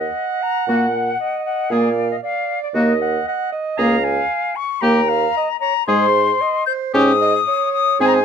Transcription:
Already playing: D#5 F#5
0.42 A#5
0.68 A#2 A#3 F#4 F#5
1.20 D#5
1.45 F#5
1.70 A#2 A#3 G#4 D5 F5
2.11 D#5
2.23 D5 F5
2.63 D5
2.74 D#2 A#3 F#4 D#5
3.01 F#5
3.28 F#5
3.52 D#5
3.78 C#2 A#3 G#4 F5 A#5
4.04 G#5
4.56 C#6
4.81 D#2 A#3 G4 G5 A#5
5.09 F5
5.36 D#5
5.60 C#5 A#5
5.87 G#2 G#3 G#4 C5 C6
6.41 D#5
6.66 C5 G6
6.94 G#2 C#4 G4 C#5 D#6
7.21 D#5
7.48 C#5
7.73 D#6
8.00 G#2 C4 G#4 C5 G#5
8.08 A#5
8.15 G#5

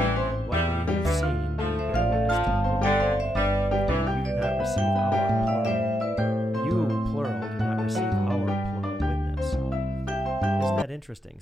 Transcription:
Already playing: A1
0.00 E3 G3 G4 G5
0.16 C4 C5 C6
0.52 E2 G3 E4 E5 E6
0.88 G3 G4 G5
1.05 D2 E3 E4 E5 E6
1.22 F4 F5 F6
1.58 F3 A3 A4 A5
1.79 C5 E5
1.93 A1 F3 F4 D5 F5
2.12 A3 A4 A5
2.29 F3 F4 F5 A5 F6
2.46 G1
2.64 C4 C5 C6
2.81 D3 G3 G4 D5 G5
3.00 C4 C5 D5 F5 C6
3.20 C5 E5
3.35 G1 G3 D4 B4 D5 D6
3.71 G3 G4 G5
3.88 C2 E3 D4 D5 D6
4.06 G4 G5 G6
4.25 B4 D5
4.41 G4 C5 E5 G5 G6
4.60 B3 B4 B5
4.76 G2 G4 E5 G5 G6
4.95 B3 B4 B5
5.12 G3 G4 G5
5.29 A2
5.47 E4 D5 E5 F5 E6
5.65 G3 G4 C5 E5 G5
6.00 E4 B4 D5 E5 E6
6.17 A2 G4 A4 C5 G5 G6
6.54 C4 C5 C6
6.71 A2
6.89 C4 C5 C6
7.24 F#4 F#5 F#6
7.42 A3 A4 A5
7.59 A2 F#4 F#5 F#6
7.78 A3 A4 A5
7.95 F#3 F#4 F#5
8.12 G2
8.30 D4 D5 D6
8.47 G3 G4 G5
8.83 D4 D5 D6
9.00 D2 G4 G5 G6
9.37 C4 C5 C6
9.52 C2
9.72 E4 E5 E6
10.07 G4 E5 G5 G6
10.25 C4 C5 C6
10.41 G2 G4 E5 G5 G6
10.60 C4 C5 E5 A5 C6
10.78 G3 G4 G5

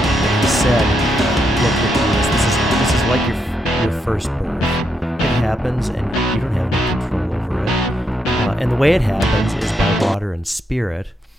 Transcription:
0.03 C#1 C#2 G#2 C#3, kick, crash
0.22 C#2 G#2 C#3, crash
0.40 C#1 C#2 G#2 C#3, snare, crash
0.59 C#1 C#2 G#2 C#3, kick, crash
0.79 C#1 C#2 G#2 C#3, kick, crash
0.99 C#1 C#2 G#2 C#3, crash
1.18 E1 C#2 G#2 C#3, snare, crash
1.35 C#1 C#2 G#2 C#3, kick, crash
1.56 C#1 C#2 G#2 C#3, crash
1.74 C#2 G#2 C#3, crash
1.92 C#1 C#2 G#2 C#3, snare, crash
2.11 C#1 C#2 G#2 C#3, kick, crash
2.31 C#1 C#2 G#2 C#3, kick, crash
2.51 C#1 C#2 G#2 C#3, crash
2.69 E1 C#2 G#2 C#3, snare, crash
2.89 D#1 C#2 G#2 C#3, kick, crash
3.07 E1 E2 B2 E3
3.27 E1
3.47 E1
3.65 E1 E2 B2 E3
3.86 E2
4.04 E1
4.25 C#2
4.44 E1
4.61 E1 E2 B2 E3
4.83 E1
5.02 E2
5.19 G#1 E2 B2 E3
5.39 C#2
5.58 E1
5.78 G#1
5.97 C#1
6.13 B1 B2 F#3 B3
6.35 B1
6.53 B1
6.72 B1 B2 F#3 B3
6.92 B1
7.11 B1
7.31 A1
7.50 B1
7.69 B1 B2 F#3 B3
7.88 B1
8.07 B1
8.25 D#1 B2 F#3 B3
8.46 A1
8.65 B1
8.85 D#1
9.04 F#1
9.20 A1 A2 E3 A3, kick, crash
9.42 A1
9.61 A1, crash
9.80 A1 A2 E3 A3
9.99 A2, snare, crash

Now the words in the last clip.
and he said, "Look, Nicodemus, this is this is like your your first birth. It happens, and you don't have any control over it. Uh, and the way it happens is by water and spirit,